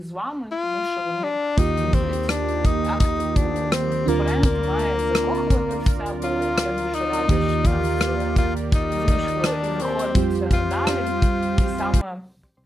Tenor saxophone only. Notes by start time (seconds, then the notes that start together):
0.52 F4
1.23 D4
1.58 D#4
1.94 C4
2.29 D4
2.66 D#4
3.00 D#4
3.36 D4
3.72 C4
4.09 A#3
4.45 A#3
6.24 F4
6.95 D#4
7.67 F4
8.38 F4
8.74 D#4
9.46 D4
9.82 C4
10.54 F4